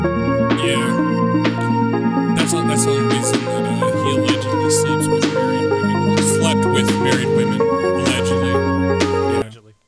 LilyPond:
<<
  \new Staff \with { instrumentName = "Synth texture" } { \time 4/4 \key aes \mixolydian \tempo 4 = 127 <bes' bes''>1~ | <bes' bes''>1~ | <bes' bes''>1~ | <bes' bes''>1~ |
<bes' bes''>1 | }
  \new Staff \with { instrumentName = "Analog synth lead" } { \time 4/4 \key aes \mixolydian des''4. c''4. bes'4 | aes'1 | c''4. bes'4. bes'4 | bes'1 |
des''4. des''4. aes'4 | }
  \new Staff \with { instrumentName = "Synth pluck" } { \time 4/4 \key aes \mixolydian f'16 bes16 des'16 bes16 bes16 f'16 bes16 bes16 ees'16 bes16 bes16 ees'16 bes16 f'16 bes16 bes16 | f'16 bes16 des'16 bes16 bes16 f'16 bes16 bes16 aes'16 bes16 bes16 c''16 bes16 c''16 bes16 bes16 | c''16 ees'16 aes'16 ees'16 ees'16 c''16 ees'16 ees'16 bes'16 ees'16 ees'16 bes'16 ees'16 c''16 ees'16 ees'16 | aes'16 aes16 f'16 aes16 aes16 aes'16 aes16 aes16 ges'16 aes16 aes16 ges'16 aes16 aes'16 aes16 aes16 |
bes'16 des'16 ges'16 des'16 des'16 bes'16 des'16 des'16 aes'16 des'16 des'16 aes'16 des'16 bes'16 des'16 des'16 | }
  \new Staff \with { instrumentName = "Analog synth pad" } { \time 4/4 \key aes \mixolydian << { bes'1 | aes'1 | bes'1~ | bes'1~ |
bes'1 | } \\ { <bes, f des'>1~ | <bes, f des'>1 | <aes, ees c'>1~ | <aes, ees c'>1 |
<ges, ges des'>1 | } >> }
  \new DrumStaff \with { instrumentName = "Drums" } \drummode { \time 4/4 r4 sn4 r4 sn4 | r4 sn4 r8 sn8 sn4 | r4 sn4 r4 sn4 | r4 sn4 r8 sn8 sn4 |
r4 sn4 r4 sn4 | }
>>